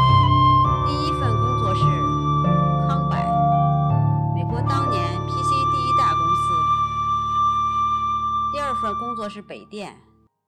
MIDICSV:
0, 0, Header, 1, 3, 480
1, 0, Start_track
1, 0, Key_signature, -1, "minor"
1, 0, Tempo, 1100917
1, 275, Time_signature, 3, 2, 24, 8
1, 275, Tempo, 1171875
1, 755, Tempo, 1336303
1, 1235, Tempo, 1538462
1, 2675, Tempo, 1612903
1, 3424, End_track
2, 0, Start_track
2, 0, Title_t, "Tin whistle"
2, 0, Program_c, 0, 75
2, 0, Note_on_c, 0, 84, 72
2, 101, Note_on_c, 0, 83, 49
2, 107, Note_off_c, 0, 84, 0
2, 120, Note_on_c, 0, 84, 72
2, 127, Note_off_c, 0, 83, 0
2, 280, Note_on_c, 0, 86, 81
2, 286, Note_off_c, 0, 84, 0
2, 1471, Note_off_c, 0, 86, 0
2, 1711, Note_on_c, 0, 86, 58
2, 3079, Note_off_c, 0, 86, 0
2, 3424, End_track
3, 0, Start_track
3, 0, Title_t, "Harp"
3, 0, Program_c, 1, 46
3, 0, Note_on_c, 1, 36, 44
3, 0, Note_on_c, 1, 48, 43
3, 37, Note_on_c, 1, 43, 38
3, 56, Note_off_c, 1, 48, 0
3, 279, Note_on_c, 1, 38, 51
3, 295, Note_off_c, 1, 36, 0
3, 295, Note_off_c, 1, 43, 0
3, 514, Note_on_c, 1, 45, 42
3, 757, Note_on_c, 1, 50, 45
3, 773, Note_off_c, 1, 45, 0
3, 983, Note_on_c, 1, 53, 43
3, 985, Note_on_c, 1, 74, 49
3, 1233, Note_off_c, 1, 50, 0
3, 1236, Note_on_c, 1, 50, 38
3, 1237, Note_on_c, 1, 77, 49
3, 1250, Note_off_c, 1, 53, 0
3, 1352, Note_on_c, 1, 79, 41
3, 1469, Note_on_c, 1, 45, 29
3, 1472, Note_on_c, 1, 81, 35
3, 1485, Note_off_c, 1, 50, 0
3, 1594, Note_off_c, 1, 74, 0
3, 1653, Note_off_c, 1, 38, 0
3, 1657, Note_on_c, 1, 38, 30
3, 1676, Note_off_c, 1, 45, 0
3, 1680, Note_on_c, 1, 45, 29
3, 1703, Note_on_c, 1, 60, 26
3, 1728, Note_on_c, 1, 65, 29
3, 1751, Note_on_c, 1, 69, 29
3, 1756, Note_off_c, 1, 77, 0
3, 1775, Note_on_c, 1, 74, 35
3, 1837, Note_off_c, 1, 79, 0
3, 1924, Note_off_c, 1, 81, 0
3, 3028, Note_off_c, 1, 38, 0
3, 3049, Note_off_c, 1, 45, 0
3, 3071, Note_off_c, 1, 60, 0
3, 3096, Note_off_c, 1, 65, 0
3, 3117, Note_off_c, 1, 69, 0
3, 3140, Note_off_c, 1, 74, 0
3, 3424, End_track
0, 0, End_of_file